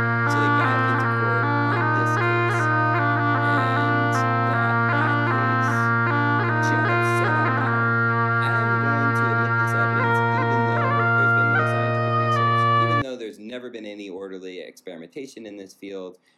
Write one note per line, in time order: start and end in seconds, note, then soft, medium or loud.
0.00 13.02 A#2 medium
0.00 1.04 A#3 medium
0.27 0.61 D4 loud
0.61 0.95 C4 loud
0.61 0.65 F4 loud
0.95 0.99 D4 medium
0.99 1.04 C4 medium
1.04 1.43 A#3 medium
1.43 1.72 D4 loud
1.72 1.76 G#4 medium
1.76 1.81 F4 medium
1.81 2.17 D#4 medium
2.17 2.49 F4 loud
2.17 2.21 G#4 loud
2.49 2.54 G#4 medium
2.54 2.60 F4 medium
2.60 2.95 D#4 loud
2.95 2.99 F4 medium
2.99 3.16 D4 medium
3.16 3.35 D4 loud
3.16 3.19 D#4 medium
3.35 3.38 C4 medium
3.35 3.58 D4 medium
3.58 3.77 C4 medium
3.77 4.15 D4 loud
4.15 4.54 C4 medium
4.54 4.89 A#3 medium
4.89 5.01 D4 loud
4.89 4.93 F4 loud
5.01 5.07 D#4 medium
5.07 5.27 D4 loud
5.27 5.31 F4 medium
5.31 5.68 C4 medium
5.68 6.07 A#3 medium
5.68 5.71 D4 medium
6.07 6.11 F4 loud
6.11 6.40 D4 loud
6.40 6.49 F4 medium
6.40 6.43 G#4 medium
6.49 6.85 D#4 medium
6.85 7.24 F4 loud
6.85 6.88 G#4 loud
7.24 7.45 D#4 loud
7.24 7.28 G#4 loud
7.45 7.58 C4 medium
7.45 7.49 F4 medium
7.58 7.67 C4 medium
7.58 7.61 D4 medium
7.67 10.00 A#3 medium
10.00 10.38 A#4 medium
10.00 10.04 C5 medium
10.38 10.42 C5 medium
10.42 10.77 A#4 medium
10.77 10.81 F5 medium
10.81 10.91 C5 medium
10.81 10.84 D5 medium
10.91 11.00 D5 medium
11.00 11.55 F5 medium
11.55 12.36 D#5 medium
11.55 11.59 G5 medium
12.36 13.02 D5 medium